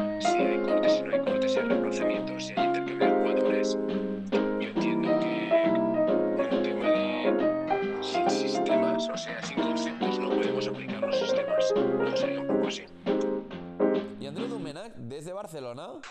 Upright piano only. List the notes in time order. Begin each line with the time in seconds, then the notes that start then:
Already playing: D#4 D#5
0.25 F4 F5
0.39 G#3 C4 C#4 F4
0.68 D#4 D#5
0.83 D#4 D#5
1.12 C#4 C#5
1.27 C4 C5
1.57 A#3 A#4
1.70 G#3 C4 C#4 F4 C#5
2.00 D#4 D#5
2.57 F4 F5
3.00 G#3 C4 D#4 F4 G4 F5
3.32 C4 C5
3.44 G#3 C4 D#4 G4
4.32 G#3 C4 D#4 A#4
4.75 E3 G3 A#3 D#4
5.06 D#4 D#5
5.51 E4 E5
5.64 G3 A#3 D#4 E4
5.94 D#4 D#5
6.08 G#3 C4 C#4 F4
6.39 C#4 C#5
6.51 G#3 C4 C#4 F4
6.84 D#4 D#5
7.24 G#3 C4 C#4 D#4 F4 C#5
7.40 D#4 D#5
7.70 G4 G5
8.14 F4 F5
8.26 G#3 C4 D#4 G4 G5
8.55 F4 F5
8.69 A#3 D#4 E4 G4 E5
9.57 A#3 D#4 E4 A#4
10.00 G3 B3 D4 F#4
10.29 G#3 C4 D#4 G4
11.02 C#5
11.13 C5
11.21 A#4
11.29 C5
11.37 C#5
11.48 D#5
11.58 C5
11.70 G#4
11.75 G#3 C4 C#4 F4
11.81 G4
11.91 G#4
12.00 A#4
12.12 C5
12.22 C#5
12.49 G#3 C4 D#4 G4
13.07 G#3 C4 D#4 G4
13.79 G#3 C4 D#4 G4